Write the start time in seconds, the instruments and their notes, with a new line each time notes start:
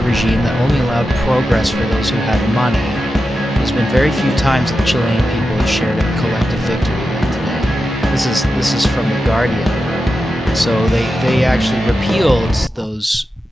Already playing: picked electric bass E1
0.07 distorted electric guitar E2 B2 E3, transistor combo organ G#4 B4 E5
0.25 picked electric bass E1, distorted electric guitar E2, transistor combo organ G#4 B4 C#5, kick, crash
0.30 distorted electric guitar B2 E3
0.47 picked electric bass E1, distorted electric guitar E2 B2 E3, transistor combo organ G#4 B4 F#5
0.67 picked electric bass E1, distorted electric guitar E2 B2 E3, transistor combo organ G#4 B4 E5, kick, snare, crash
0.89 distorted electric guitar E2 B2 E3, transistor combo organ G#4 B4 E5
1.08 picked electric bass C#2, distorted electric guitar C#3 G#3 C#4, transistor combo organ G#4 C#5 E5, kick, crash
1.29 distorted electric guitar C#3 G#3 C#4, transistor combo organ G#4 C#5 E5
1.49 picked electric bass C#2, distorted electric guitar C#3 G#3 C#4, transistor combo organ G#4 C#5 E5, kick, snare, crash
1.70 distorted electric guitar C#3 G#3 C#4, transistor combo organ G#4 C#5 E5
1.91 picked electric bass C#2, distorted electric guitar C#3 G#3 C#4, transistor combo organ G#4 C#5 E5, kick, crash
2.12 picked electric bass C#2, distorted electric guitar C#3 G#3 C#4, transistor combo organ G#4 C#5 F#5
2.32 picked electric bass C#2, distorted electric guitar C#3 G#3 C#4, transistor combo organ G#4 C#5, kick, snare, crash
2.37 transistor combo organ E5
2.53 picked electric bass C#2, distorted electric guitar C#3 G#3 C#4, transistor combo organ G#4 C#5 E5
2.74 picked electric bass C#2, distorted electric guitar C#3 G#3 C#4, transistor combo organ G#4 C#5 D#5, kick, crash
2.94 picked electric bass C#2, distorted electric guitar C#3 G#3 C#4, transistor combo organ G#4 C#5 E5
3.15 picked electric bass C#2, distorted electric guitar C#3 G#3 C#4, transistor combo organ G#4 C#5 E5, kick, snare, crash
3.36 distorted electric guitar C#3 G#3 C#4, transistor combo organ G#4 C#5 E5
3.55 picked electric bass C#2, distorted electric guitar C#3 G#3, transistor combo organ G#4 C#5 E5, kick, crash
3.60 distorted electric guitar C#4
3.75 picked electric bass C#2, distorted electric guitar C#3 G#3 C#4, transistor combo organ G#4 C#5 D#5
3.97 picked electric bass C#2, distorted electric guitar C#3 G#3 C#4, transistor combo organ G#4 C#5 E5, kick, snare
4.16 distorted electric guitar C#3 G#3 C#4, transistor combo organ G#4 C#5 E5, snare
4.28 snare
4.37 picked electric bass E1, distorted electric guitar E2 B2 E3, transistor combo organ G#4 B4 E5, kick, crash
4.57 distorted electric guitar E2 B2 E3, transistor combo organ G#4 B4 E5
4.78 picked electric bass E1, distorted electric guitar E2 B2 E3, transistor combo organ G#4 B4 F#5, kick, snare, crash
4.96 distorted electric guitar E2 B2 E3, transistor combo organ G#4 B4 E5
5.17 picked electric bass E1, distorted electric guitar E2 B2, transistor combo organ G#4 B4 E5, kick, crash
5.21 distorted electric guitar E3
5.38 picked electric bass E1, distorted electric guitar E2 B2 E3, transistor combo organ G#4 B4 D#5
5.58 picked electric bass E1, distorted electric guitar E2 B2 E3, transistor combo organ G#4 B4 E5, kick, snare, crash
5.80 picked electric bass E1, distorted electric guitar E2 B2 E3, transistor combo organ G#4 B4 E5
6.00 picked electric bass E1, distorted electric guitar E2 B2 E3, transistor combo organ G#4 B4 E5, kick, crash
6.21 picked electric bass E1, distorted electric guitar E2 B2 E3, transistor combo organ G#4 B4 D#5
6.41 picked electric bass E1, distorted electric guitar E2 B2 E3, transistor combo organ G#4 B4 D#5, kick, snare, crash
6.61 distorted electric guitar E2 B2 E3, transistor combo organ G#4 B4 E5
6.82 picked electric bass E1, distorted electric guitar E2 B2 E3, transistor combo organ G#4, kick, crash
6.86 transistor combo organ B4 F#5
7.03 picked electric bass E1, distorted electric guitar E2 B2 E3, transistor combo organ G#4
7.08 transistor combo organ B4 C#5
7.22 picked electric bass D#2, distorted electric guitar E2 B2 E3, kick, snare, crash
7.27 transistor combo organ G#4 B4 E5
7.43 distorted electric guitar E2 B2 E3
7.48 transistor combo organ G#4 B4 E5
7.62 picked electric bass C#2, distorted electric guitar C#3 G#3 C#4, kick, crash
7.67 transistor combo organ G#4 C#5 E5
7.82 distorted electric guitar C#3 G#3 C#4, transistor combo organ G#4 C#5
7.86 transistor combo organ E5
8.02 picked electric bass C#2, distorted electric guitar C#3 G#3 C#4, transistor combo organ G#4 C#5 E5, kick, snare, crash
8.24 distorted electric guitar C#3 G#3 C#4, transistor combo organ G#4 C#5 E5
8.42 picked electric bass C#2, distorted electric guitar C#3 G#3, transistor combo organ G#4 C#5 E5, kick, crash
8.46 distorted electric guitar C#4
8.62 picked electric bass C#2, distorted electric guitar C#3 G#3 C#4, transistor combo organ G#4 C#5 E5
8.83 picked electric bass C#2, distorted electric guitar C#3 G#3 C#4, transistor combo organ G#4 C#5 E5, kick, snare, crash
9.04 picked electric bass C#2, distorted electric guitar C#3 G#3 C#4, transistor combo organ G#4 C#5
9.08 transistor combo organ E5
9.23 picked electric bass E1, distorted electric guitar E2 B2 E3, transistor combo organ G#4 B4 E5, kick, crash
9.44 picked electric bass E1, distorted electric guitar E2 B2 E3, transistor combo organ G#4 B4
9.48 transistor combo organ E5
9.66 picked electric bass E1, distorted electric guitar E2 B2 E3, transistor combo organ G#4 B4 E5, kick, snare, crash
9.85 distorted electric guitar E2 B2 E3, transistor combo organ G#4 B4 E5
10.06 picked electric bass E1, distorted electric guitar E2 B2 E3, transistor combo organ G#4 B4 E5, kick, crash
10.26 picked electric bass E1, distorted electric guitar E2 B2 E3, transistor combo organ G#4 B4 E5
10.46 picked electric bass E1, distorted electric guitar E2 B2 E3, transistor combo organ G#4 B4 E5, kick, snare, crash
10.66 distorted electric guitar E2 B2 E3, transistor combo organ G#4 B4 F#5
10.88 picked electric bass E1, distorted electric guitar E2, kick, crash
11.28 picked electric bass E1, distorted electric guitar E2, snare, crash
11.48 picked electric bass A1, distorted electric guitar A2, kick
11.69 crash
11.89 picked electric bass G1, distorted electric guitar G2, kick
12.09 picked electric bass E1, distorted electric guitar E2, snare, crash
12.29 picked electric bass E1, distorted electric guitar E2, kick
12.50 picked electric bass E1, distorted electric guitar E2, kick, crash